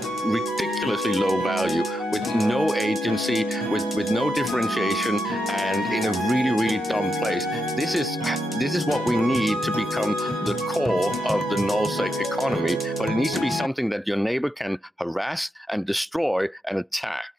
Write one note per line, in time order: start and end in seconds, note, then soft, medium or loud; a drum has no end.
0.00 0.81 G#3 medium
0.00 6.65 G#3 medium
0.00 0.03 B3 medium
0.00 0.83 D#4 medium
0.00 2.23 D#4 medium
0.00 2.22 F#4 medium
0.00 0.83 F#4 medium
0.00 4.43 B4 medium
0.00 13.67 G#5 medium
0.00 0.49 C#6 medium
0.00 13.67 G#6 medium
0.00 closed hi-hat medium
0.00 shaker soft
0.05 0.84 B4 medium
0.18 closed hi-hat soft
0.18 shaker soft
0.46 0.61 B5 medium
0.46 closed hi-hat soft
0.46 shaker medium
0.58 0.89 A#5 medium
0.58 closed hi-hat medium
0.58 shaker soft
0.73 closed hi-hat soft
0.73 shaker soft
0.84 1.37 G#3 medium
0.84 1.38 B3 medium
0.84 1.38 D#4 medium
0.84 1.39 B4 medium
0.84 1.14 C#6 medium
1.01 closed hi-hat soft
1.01 shaker medium
1.13 1.61 B5 medium
1.13 closed hi-hat medium
1.13 shaker soft
1.29 closed hi-hat soft
1.29 shaker soft
1.38 2.20 G#3 medium
1.38 1.43 B3 medium
1.38 2.22 D#4 medium
1.43 2.23 F#4 medium
1.43 2.23 B4 medium
1.57 1.98 G#5 medium
1.57 closed hi-hat soft
1.57 shaker medium
1.69 closed hi-hat medium
1.69 shaker soft
1.85 closed hi-hat soft
1.85 shaker soft
1.99 2.29 F#5 medium
2.13 shaker medium
2.22 3.04 G#3 medium
2.22 3.04 B3 medium
2.22 3.05 C#4 medium
2.22 4.45 C#4 medium
2.22 6.65 E4 medium
2.22 closed hi-hat medium
2.22 shaker soft
2.26 3.06 E4 medium
2.26 3.07 B4 medium
2.26 3.09 G#5 medium
2.40 closed hi-hat soft
2.40 shaker soft
2.68 closed hi-hat soft
2.68 shaker medium
2.80 closed hi-hat medium
2.80 shaker soft
2.96 closed hi-hat soft
2.96 shaker soft
3.06 3.59 G#3 medium
3.06 3.60 B3 medium
3.06 3.61 C#4 medium
3.06 3.61 E4 medium
3.06 3.61 B4 medium
3.24 closed hi-hat soft
3.24 shaker medium
3.35 closed hi-hat medium
3.35 shaker soft
3.51 closed hi-hat soft
3.51 shaker soft
3.60 4.42 G#3 medium
3.60 4.43 B3 medium
3.60 4.44 C#4 medium
3.65 4.45 E4 medium
3.65 4.45 B4 medium
3.79 closed hi-hat soft
3.79 shaker medium
3.91 closed hi-hat medium
3.91 shaker soft
4.07 closed hi-hat soft
4.07 shaker soft
4.20 4.45 B5 medium
4.35 shaker medium
4.44 5.26 F#3 medium
4.44 5.27 A#3 medium
4.44 5.27 C#4 medium
4.44 11.09 F#4 medium
4.44 8.87 A#4 medium
4.44 closed hi-hat medium
4.44 shaker soft
4.48 5.28 E4 medium
4.48 5.29 G#4 medium
4.48 4.78 D#6 medium
4.62 closed hi-hat soft
4.62 shaker soft
4.76 5.26 C#6 loud
4.90 closed hi-hat soft
4.90 shaker medium
5.03 closed hi-hat medium
5.03 shaker soft
5.18 closed hi-hat soft
5.18 shaker soft
5.25 5.81 F#3 medium
5.25 5.33 B5 medium
5.30 5.82 A#3 medium
5.30 5.83 C#4 medium
5.30 5.83 E4 medium
5.30 5.84 G#4 medium
5.30 6.05 A#5 medium
5.46 closed hi-hat soft
5.46 shaker medium
5.58 closed hi-hat medium
5.58 shaker soft
5.74 closed hi-hat soft
5.74 shaker soft
5.82 6.64 F#3 medium
5.82 6.65 A#3 medium
5.82 6.66 C#4 medium
5.87 6.67 E4 medium
5.87 6.67 G#4 medium
6.01 6.14 F#5 medium
6.01 closed hi-hat soft
6.01 shaker medium
6.14 6.72 G#5 medium
6.14 closed hi-hat medium
6.14 shaker medium
6.29 closed hi-hat soft
6.29 shaker soft
6.58 shaker medium
6.66 11.09 D#3 medium
6.66 7.48 F#3 medium
6.66 7.49 A#3 medium
6.66 7.49 C#4 medium
6.66 8.89 C#4 medium
6.66 closed hi-hat medium
6.70 7.50 D#4 medium
6.70 7.51 A#4 medium
6.70 8.37 F#5 medium
6.70 shaker soft
6.85 closed hi-hat soft
6.85 shaker soft
7.13 closed hi-hat soft
7.13 shaker medium
7.25 closed hi-hat medium
7.25 shaker medium
7.40 closed hi-hat soft
7.40 shaker soft
7.51 8.04 F#3 medium
7.51 8.05 A#3 medium
7.51 8.05 C#4 medium
7.51 8.06 D#4 medium
7.51 8.06 A#4 medium
7.68 closed hi-hat soft
7.68 shaker medium
7.80 closed hi-hat medium
7.80 shaker soft
7.96 closed hi-hat soft
7.96 shaker soft
8.20 8.87 F#3 medium
8.20 8.87 A#3 medium
8.20 closed hi-hat soft
8.25 8.89 D#4 medium
8.25 8.90 C#5 medium
8.25 shaker medium
8.36 closed hi-hat medium
8.36 shaker soft
8.52 closed hi-hat soft
8.52 shaker soft
8.80 shaker medium
8.89 9.70 G#3 medium
8.89 8.92 B3 medium
8.89 13.32 B3 medium
8.89 9.72 D#4 medium
8.89 13.67 G#4 medium
8.89 9.18 B4 medium
8.89 closed hi-hat medium
8.89 shaker soft
8.93 9.72 F#4 medium
8.93 9.73 B4 medium
8.93 9.22 B5 medium
9.07 closed hi-hat soft
9.07 high conga medium
9.07 shaker soft
9.19 9.44 F#4 medium
9.19 9.48 C#6 medium
9.35 closed hi-hat soft
9.35 low conga medium
9.35 shaker medium
9.47 9.99 D#6 medium
9.47 closed hi-hat medium
9.47 shaker soft
9.63 closed hi-hat soft
9.63 high conga soft
9.63 shaker soft
9.73 10.26 G#3 medium
9.73 10.27 B3 medium
9.73 10.27 D#4 medium
9.73 10.28 F#4 medium
9.73 10.28 B4 medium
9.73 9.91 G#5 medium
9.91 closed hi-hat soft
9.91 shaker medium
10.02 10.29 F#4 medium
10.02 10.55 D#6 medium
10.02 closed hi-hat soft
10.02 shaker soft
10.18 closed hi-hat soft
10.18 shaker soft
10.27 11.09 G#3 medium
10.27 11.10 B3 medium
10.27 11.10 D#4 medium
10.27 high conga medium
10.31 11.11 F#4 medium
10.31 11.12 B4 medium
10.46 closed hi-hat soft
10.46 low conga medium
10.46 shaker medium
10.58 10.84 B4 medium
10.58 10.66 C#6 medium
10.58 closed hi-hat medium
10.58 shaker soft
10.74 closed hi-hat soft
10.74 shaker soft
10.84 11.11 F#4 medium
10.84 high bongo soft
10.84 high conga medium
10.84 low conga medium
10.88 12.50 B5 medium
11.02 shaker medium
11.10 13.33 C#3 medium
11.10 11.92 G#3 medium
11.10 11.93 B3 medium
11.10 11.94 C#4 medium
11.10 13.67 E4 medium
11.10 closed hi-hat medium
11.14 11.95 E4 medium
11.14 11.95 B4 medium
11.14 shaker soft
11.29 closed hi-hat soft
11.29 high conga medium
11.29 shaker soft
11.41 11.58 B5 medium
11.57 closed hi-hat soft
11.57 low conga medium
11.57 shaker medium
11.69 11.96 G#4 medium
11.69 closed hi-hat medium
11.69 shaker soft
11.84 closed hi-hat soft
11.84 high conga medium
11.84 shaker soft
11.95 12.48 G#3 medium
11.95 12.49 B3 medium
11.95 12.49 C#4 medium
11.95 12.50 E4 medium
11.95 12.50 B4 medium
12.13 closed hi-hat soft
12.13 shaker medium
12.24 12.51 C#5 medium
12.24 closed hi-hat medium
12.24 shaker soft
12.40 closed hi-hat soft
12.40 shaker soft
12.49 13.31 G#3 medium
12.49 13.32 B3 medium
12.49 13.33 C#4 medium
12.49 12.78 G#4 medium
12.49 high conga medium
12.54 13.33 E4 medium
12.54 13.34 B4 medium
12.68 closed hi-hat soft
12.68 shaker medium
12.80 closed hi-hat medium
12.80 shaker soft
12.96 closed hi-hat soft
12.96 high bongo soft
12.96 shaker soft
13.07 13.24 B5 medium
13.07 high conga medium
13.25 shaker medium
13.32 13.67 F#3 medium
13.32 13.67 A#3 medium
13.32 13.67 C#4 medium
13.32 13.62 F#4 medium
13.32 closed hi-hat medium
13.37 13.67 E4 medium
13.37 13.67 G#4 loud
13.37 13.67 G#5 medium
13.37 shaker soft
13.51 closed hi-hat soft
13.51 high conga medium
13.51 shaker soft